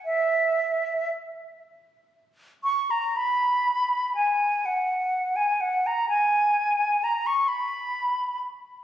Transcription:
X:1
M:6/8
L:1/16
Q:3/8=40
K:G#m
V:1 name="Flute"
e4 z6 c' a | b4 g2 f3 g f a | g4 a c' b4 z2 |]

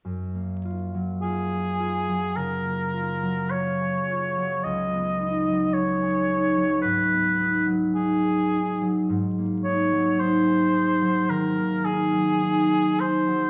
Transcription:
X:1
M:4/4
L:1/16
Q:1/4=53
K:F#
V:1 name="Oboe"
z4 G4 A4 c4 | d4 c4 B3 z G4 | z2 c2 ^B4 A2 G4 B2 |]
V:2 name="Harp"
F,, A, E F, E G E F, C, A, E F, E G E F, | C,, B, D F, D G D F, G,, B, D F, D G D F, | G,, A, D F, D G D F, D, A, D F, D G D F, |]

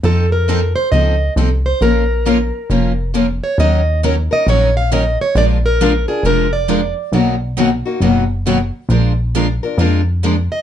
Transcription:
X:1
M:4/4
L:1/8
Q:"Swing" 1/4=135
K:Bbm
V:1 name="Steel-string acoustic guitar"
=A B2 c e2 z c | B6 z d | [K:Ebm] e2 z e d f e d | =d B2 A B d2 z |
z8 | z6 z e |]
V:2 name="Steel-string acoustic guitar"
[F,CE=A] z [F,CEA] z [F,CEA] z [F,CEA] z | [F,B,DFB] z [F,B,DFB] z [F,B,DFB] z [F,B,DFB] z | [K:Ebm] [E,G,DEB] z [E,G,DEB] [DEB] [E,G,DEB] z [E,G,DEB] z | [F,A,=DFB] z [F,A,DFB] [DFB] [F,A,DFB] z [F,A,DFB] z |
[=B,,^F,^A,^D^F] z [B,,F,A,DF] [A,DF] [B,,F,A,DF] z [B,,F,A,DF] z | [F,A,=DFB] z [F,A,DFB] [DFB] [F,A,DFB] z [F,A,DFB] z |]
V:3 name="Steel-string acoustic guitar"
[F,CE=A] z [F,CEA] z [F,CEA] z [F,CEA] z | [F,B,DFB] z [F,B,DFB] z [F,B,DFB] z [F,B,DFB] z | [K:Ebm] [E,G,DEB] z [E,G,DEB] z [E,G,DEB] z [E,G,DEB] z | [F,A,=DFB] z [F,A,DFB] z [F,A,DFB] z [F,A,DFB] z |
[=B,,^D,^F,=B,^D^A] z [B,,D,F,B,DA] z [B,,D,F,B,DA] z [B,,D,F,B,DA] z | [F,A,=DFB] z [F,A,DFB] z [F,A,DFB] z [F,A,DFB] z |]
V:4 name="Analog synth bass" clef=bass
F,,4 D,,2 C,,2 | B,,,4 F,,,4 | [K:Ebm] E,,4 B,,,4 | B,,,4 F,,,4 |
=B,,,4 ^F,,,4 | B,,,4 F,,4 |]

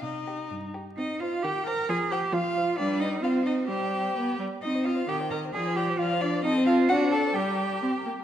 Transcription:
X:1
M:2/4
L:1/16
Q:1/4=131
K:Cm
V:1 name="Violin"
z2 G2 z2 G2 | e2 f2 g2 b2 | a2 g2 f4 | d2 e2 f2 e2 |
g6 z2 | e2 f2 g2 b2 | a2 g2 f2 d2 | [K:Gm] e2 f2 ^f2 a2 |
g6 z2 |]
V:2 name="Violin"
e4 z4 | z2 c2 z2 c2 | z2 c2 z2 c2 | =B4 c4 |
c4 =B2 z2 | e c e c e c e c | d c d c d c d c | [K:Gm] A c A c d c d c |
G B G B G B G B |]
V:3 name="Cello"
C,4 G,,4 | E2 F2 G2 B2 | A2 G2 F4 | D2 E2 F2 E2 |
G6 z2 | E2 F2 G2 B2 | A2 G2 F2 D2 | [K:Gm] E2 F2 ^F2 A2 |
G6 z2 |]
V:4 name="Viola" clef=bass
E6 z2 | C4 E,4 | F,4 F,4 | G,4 C4 |
G,4 =B,2 G,2 | C4 E,4 | F,4 F,4 | [K:Gm] C4 D4 |
G,4 C2 B,2 |]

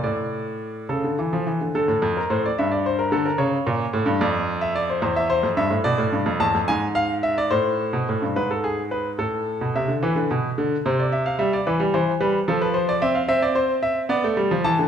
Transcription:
X:1
M:6/8
L:1/16
Q:3/8=73
K:Dm
V:1 name="Grand piano"
d6 A6 | A3 B c d e d c B A B | ^c6 d3 e d =c | c e c2 e2 d4 a2 |
^g2 f2 e d c6 | =B A ^G2 B2 A4 e2 | =B6 c d e f e d | =B2 c2 B2 A B c d e f |
e d c2 e2 d4 a2 |]
V:2 name="Grand piano" clef=bass
A,,6 ^C, D, E, F, E, D, | D, A,, F,,2 A,,2 G,,4 D,2 | ^C,2 B,,2 A,, G,, F,,6 | E,,3 F,, G,, A,, =B,, A,, G,, F,, E,, F,, |
^G,,6 A,,3 =B,, A,, =G,, | ^G,,6 A,,3 =B,, C, D, | E, D, =B,,2 D,2 C,4 G,2 | E, G, E,2 G,2 F,4 C2 |
C6 =B, A, G, F, E, D, |]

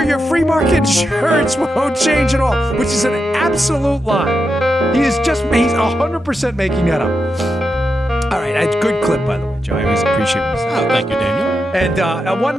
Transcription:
X:1
M:4/4
L:1/16
Q:"Swing" 1/4=172
K:Fphr
V:1 name="Grand piano"
z6 [F,B,EAd]2 z6 [F,B,EAe]2 | z6 [F,B,EAc]2 z6 [E,A,DGB]2- | [E,A,DGB]4 z2 [F,B,EAc]2 z6 [E,A,DGc]2- | [E,A,DGc]4 z2 [F,B,EAd]2 z6 [F,B,EAd]2- |
[F,B,EAd]4 z8 [F,B,EAd]4 | [F,B,EAc]2 z2 [F,B,EAe]2 z8 z2 | z6 [F,B,EAc]2 z6 [E,A,DGc]2- | [E,A,DGc]4 z6 [F,B,EAd]6 |
z2 [G,CFBe]2 z2 [E,A,DGc]6 z4 |]
V:2 name="Trombone"
C4 E2 C2 D2 F,2 z4 | z16 | z16 | z16 |
z16 | z16 | z16 | z16 |
z16 |]
V:3 name="Tenor saxophone"
z12 A,2 B,2 | C8 C4 B,2 A,2- | A,12- A,2 z2 | B,2 D2 C4 B,4 A,2 B,2- |
B,6- B, z4 z A,4 | C4 C2 C6 B,2 A,2- | A,12- A,2 z2 | B,2 D2 C4 B,4 C2 D2- |
D6- D z4 z B,2 C2 |]
V:4 name="Upright bass" clef=bass
F,,4 (3G,,2 F,,2 D,,2 A,,4 B,,4 | F,,6 z2 C,,6 z2 | F,,8 C,,6 z2 | F,,8 D,,6 E,,2 |
F,,8 D,,6 E,,2 | F,,8 C,,6 E,,2 | A,,,8 C,,6 =E,,2 | F,,6 E,,2 B,,6 =E,,2 |
F,,6 E,,2 B,,8 |]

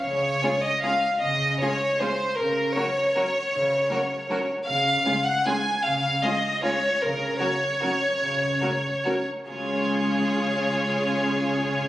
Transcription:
X:1
M:3/4
L:1/8
Q:1/4=151
K:Db
V:1 name="Violin section"
d3 e f2 | e2 d2 c2 | B2 d4- | d4- d z |
f3 g a2 | f2 e2 d2 | B2 d4- | d4- d z |
d6- | d6 |]
V:2 name="Violin section"
z2 [FA]2 [FA]2 | z2 [FA]2 [FA]2 | z2 [GB]2 [GB]2 | z2 [GB]2 [GB]2 |
z2 [FA]2 [FA]2 | z2 [FA]2 [FA]2 | z2 [GB]2 [GB]2 | z2 [GB]2 [GB]2 |
[FA]6- | [FA]6 |]
V:3 name="Viola section"
z2 [A,D]2 [A,D]2 | z2 [A,D]2 [A,D]2 | z2 [G,D]2 [G,D]2 | z2 [G,D]2 [G,D]2 |
z2 [A,D]2 [A,D]2 | z2 [A,D]2 [A,D]2 | z2 [G,D]2 [G,D]2 | z2 [G,D]2 [G,D]2 |
[A,D]6- | [A,D]6 |]
V:4 name="Cello section" clef=bass
D,2 z4 | D,2 z4 | D,2 z4 | D,2 z4 |
D,2 z4 | D,2 z4 | D,2 z4 | D,2 z4 |
D,6- | D,6 |]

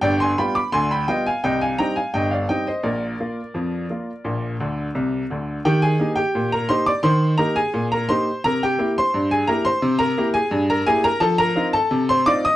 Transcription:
X:1
M:2/4
L:1/16
Q:1/4=86
K:Eb
V:1 name="Upright piano"
[dg] [ac'] [g=b] [bd'] [ac'] [gb] [eg] [fa] | [eg] [fa] [gb] [fa] [eg] [df] [eg] [ce] | [Bd]8- | [Bd]4 z4 |
[Gg] [Aa]2 [Gg]2 [Bb] [cc'] [dd'] | [cc']2 [Bb] [Aa]2 [Bb] [cc']2 | [Bb] [Gg]2 [cc']2 [Aa] [Bb] [cc']- | [cc'] [Bb]2 [Aa]2 [Bb] [Aa] [Bb] |
[=A=a] [Bb]2 [Aa]2 [cc'] [dd'] [ee'] |]
V:2 name="Upright piano"
[G,,,G,,]2 [G,=B,F]2 [D,,D,]2 [G,B,F]2 | [C,,C,]2 [G,CE]2 [G,,,G,,]2 [G,CE]2 | [B,,,B,,]2 [B,F]2 [F,,F,]2 [B,F]2 | [B,,,B,,]2 [D,,D,]2 [C,,C,]2 [D,,D,]2 |
E,2 [B,EG]2 B,,2 [B,EG]2 | E,2 [B,EG]2 B,,2 [B,EG]2 | C,2 [B,=EG]2 G,,2 [B,EG]2 | C,2 [B,=EG]2 G,,2 [B,EG]2 |
F,2 [CEF]2 C,2 [CEF]2 |]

